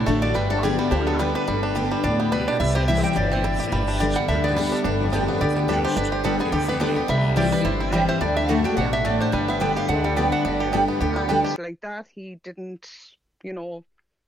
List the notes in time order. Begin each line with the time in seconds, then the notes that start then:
Already playing: A2 D4
0.06 A1 D3 A3 D4 F#4 A4
0.22 D4 D5
0.34 G1 G2 G3 B4
0.50 D4 A4
0.63 D3 G3 B3 G4 G#4
0.79 G3 F#4
0.91 D2 D3 D4 G4
1.07 B3 A4
1.19 D3 G3 B3 G4 B4
1.35 D4 B4
1.47 G1 G2 G3
1.63 D4
1.75 D3 G3 B3 G4
1.91 G3
2.03 D2 A2 D4 D5
2.19 B3 G4
2.32 B2 G3 B4
2.48 D4 D5
2.60 C2 C3 E4 E5
2.75 G4 C5
2.88 E3 G3 C4 E4 E5
3.04 C4 G5
3.16 G1 B2 G4 D5
3.32 C4 C5
3.44 A2 E4
3.60 G4
3.72 G1 G2 G3
3.88 D4
4.00 D3 G3 B3 G4 D5
4.16 G3 F#5
4.28 D2 D3 D4 E5
4.44 B3 D5
4.57 D3 G3 B3 G4
4.72 D4
4.84 G1 G2 D4
5.12 D3 G3 B3 D4 G4 D5 G5
5.28 B3
5.40 D2 D3 G4 D5
5.57 B3
5.68 D3 G3 B3 D4 G4 D5 G5
5.84 G4 C5
5.96 G1 G2 D4 B4
6.12 G4 C5
6.24 D3 G3 B3 D4 G4 A4 D5 G5
6.39 B3 G4 G#4
6.52 D2 D3 G4
6.68 B3 B4
6.80 D3 G3 B3 D4 G4 D5 G5
6.95 B3 G4
7.08 C2 C3 G3 E5
7.36 E3 G3 C4 E4 G4 C5 D5 G5
7.52 G3 B4
7.64 G1 G2 E4 C5
7.80 C4 E4
7.92 E3 G3 C4 E4 G4 C5 G5
8.09 E4 C5
8.21 D2 D3 D4 D5
8.37 D4 E5
8.48 D3 A3 D4 F#4 D5 F#5 A5
8.64 D4 F#4 G5
8.77 A1 B2 D4 F#5
8.93 D4 E5
9.05 A2 A3 F#4 D5 A5
9.21 D4 C5
9.32 G1 G2 G3 B4
9.48 B3 E5
9.60 D3 G3 B3 D4 G4 D5 G5
9.77 G4 F5
9.88 D2 D3 D4 F#5
10.04 G3 A4
10.16 D3 G3 B3 G4 D5 G5
10.32 D4 F#5
10.45 G1 G2 D4
10.60 G4
10.72 D3 G3 B3 D4 G4 D5 G5
10.88 B3
11.00 D2 D3 G4
11.16 B3
11.28 D3 G3 B3 D4 G4 D5 G5
11.44 G4